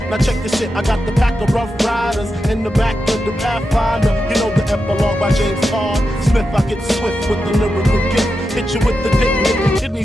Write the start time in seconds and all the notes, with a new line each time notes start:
Already playing: E2 A#3 C4 C5
0.13 G3
0.31 E3
0.49 F2 G#2 A#4
0.68 C3
0.86 F3
1.03 G#3
1.21 F3
1.39 C3
1.55 C2 G#2 G#4
1.74 C3
1.91 F3
2.08 G#3
2.25 F3 G#4
2.42 C3
2.59 G#2 C4 C5
2.78 C3
2.95 D#3
3.13 G#3
3.31 D#3
3.49 C3
3.65 G2 C#3 C#4 D#5
3.84 D#3
4.02 G3
4.18 A#3
4.36 G3
4.52 D#3
4.69 G#2 C4 C#5
4.86 C3
5.03 D#3
5.20 G#3
5.37 D#3
5.54 C3
5.72 D#2 G#2 C5
5.88 C3
6.05 D#3
6.22 G#3
6.39 D#3
6.57 C3
6.74 F2 G#3 C4 A#4
7.41 G#4
7.77 C5
8.12 A#4
8.49 G#4
8.87 D#2 G3 C5
9.58 G4